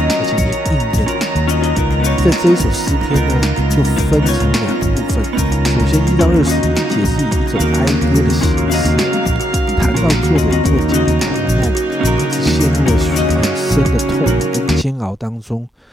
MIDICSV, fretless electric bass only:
0, 0, Header, 1, 2, 480
1, 0, Start_track
1, 0, Key_signature, -6, "minor"
1, 0, Tempo, 555556
1, 1520, Time_signature, 4, 2, 24, 8
1, 9200, Key_signature, -6, "minor"
1, 12799, End_track
2, 0, Start_track
2, 0, Title_t, "Fretless electric bass"
2, 0, Program_c, 0, 35
2, 327, Note_on_c, 0, 34, 89
2, 425, Note_off_c, 0, 34, 0
2, 806, Note_on_c, 0, 34, 88
2, 904, Note_off_c, 0, 34, 0
2, 1167, Note_on_c, 0, 39, 77
2, 1485, Note_off_c, 0, 39, 0
2, 1526, Note_on_c, 0, 37, 89
2, 1850, Note_off_c, 0, 37, 0
2, 1887, Note_on_c, 0, 37, 89
2, 1979, Note_off_c, 0, 37, 0
2, 2244, Note_on_c, 0, 32, 84
2, 2343, Note_off_c, 0, 32, 0
2, 2718, Note_on_c, 0, 37, 90
2, 3046, Note_off_c, 0, 37, 0
2, 3089, Note_on_c, 0, 37, 87
2, 3406, Note_off_c, 0, 37, 0
2, 3442, Note_on_c, 0, 37, 93
2, 3768, Note_off_c, 0, 37, 0
2, 3805, Note_on_c, 0, 37, 94
2, 3898, Note_off_c, 0, 37, 0
2, 4160, Note_on_c, 0, 32, 82
2, 4262, Note_off_c, 0, 32, 0
2, 4642, Note_on_c, 0, 37, 88
2, 4968, Note_off_c, 0, 37, 0
2, 5005, Note_on_c, 0, 37, 93
2, 5324, Note_off_c, 0, 37, 0
2, 5360, Note_on_c, 0, 39, 95
2, 5687, Note_off_c, 0, 39, 0
2, 5732, Note_on_c, 0, 39, 98
2, 5821, Note_off_c, 0, 39, 0
2, 6084, Note_on_c, 0, 34, 83
2, 6183, Note_off_c, 0, 34, 0
2, 6562, Note_on_c, 0, 39, 98
2, 6888, Note_off_c, 0, 39, 0
2, 6924, Note_on_c, 0, 39, 94
2, 7244, Note_off_c, 0, 39, 0
2, 7282, Note_on_c, 0, 39, 96
2, 7608, Note_off_c, 0, 39, 0
2, 7643, Note_on_c, 0, 39, 94
2, 7736, Note_off_c, 0, 39, 0
2, 8001, Note_on_c, 0, 34, 83
2, 8102, Note_off_c, 0, 34, 0
2, 8481, Note_on_c, 0, 34, 102
2, 8807, Note_off_c, 0, 34, 0
2, 8837, Note_on_c, 0, 39, 84
2, 9160, Note_off_c, 0, 39, 0
2, 9203, Note_on_c, 0, 39, 98
2, 9528, Note_off_c, 0, 39, 0
2, 9566, Note_on_c, 0, 39, 101
2, 9658, Note_off_c, 0, 39, 0
2, 9919, Note_on_c, 0, 34, 87
2, 10021, Note_off_c, 0, 34, 0
2, 10398, Note_on_c, 0, 34, 91
2, 10500, Note_off_c, 0, 34, 0
2, 10762, Note_on_c, 0, 39, 76
2, 11083, Note_off_c, 0, 39, 0
2, 11127, Note_on_c, 0, 39, 100
2, 11450, Note_off_c, 0, 39, 0
2, 11484, Note_on_c, 0, 39, 99
2, 11577, Note_off_c, 0, 39, 0
2, 11840, Note_on_c, 0, 34, 92
2, 11942, Note_off_c, 0, 34, 0
2, 12319, Note_on_c, 0, 34, 95
2, 12421, Note_off_c, 0, 34, 0
2, 12687, Note_on_c, 0, 39, 81
2, 12799, Note_off_c, 0, 39, 0
2, 12799, End_track
0, 0, End_of_file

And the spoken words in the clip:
而且也应验了。在这一首诗篇呢，就分成两个部分。首先，一到二十一节是以一种哀歌的形式哦，谈到作者因为经历苦难。因此陷入了很深的痛苦跟煎熬当中，